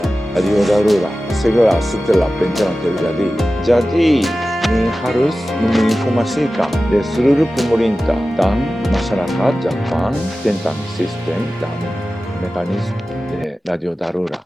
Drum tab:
HH |x-x-x-x-x-x-x-x-|x-x-x-x-x-x-x-x-|x-x-x-x-x-x-x-x-|----------------|
SD |----o-------o---|----o-------o---|----o-------o---|----------------|
T1 |----------------|----------------|-------------o--|----------------|
T2 |----------------|----------------|--------------o-|----------------|
FT |----------------|----------------|---------------o|----------------|
BD |o-----o-o-o-----|o-----o---------|o-----o-o-o-----|----------------|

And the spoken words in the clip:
radio darurat segera setelah bencana terjadi. Jadi, kami harus menginformasikan de seluruh pemerintah dan masyarakat Jepang tentang sistem dan mekanisme de radio darura.